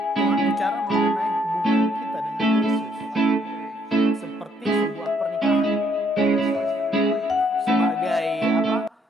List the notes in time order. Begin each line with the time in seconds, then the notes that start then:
Already playing: G#5
0.16 G#3 C#4 E4 G#4
0.37 G#3 C#4 E4 G#4
0.57 G#5
0.87 G#3 C#4 E4 B5
0.91 G#4 A5
1.65 A3 C#4 E4 A4
2.40 A3 C#4 E4 A4
2.62 A3 C#4 E4 A4
3.00 muted clean electric guitar stroke
3.15 A3 C#4 E4 A4
3.91 A3 C#4 E4 A4
4.65 G#3 C#4 E4 G#4
5.06 E5
5.42 G#3 C#4 E4 G#4 D#5
5.63 G#3 C#4 E4 G#4
6.17 G#3 C#4 E4 G#4 C#5
6.38 G#3 C#4 E4 G#4
6.55 E5
6.93 G#3 C#4 E4 G#4
7.30 F#5
7.67 A3 C#4 E4 A4
8.06 E5
8.41 A3 C#4 E4 A4
8.64 A3 C#4 E4 A4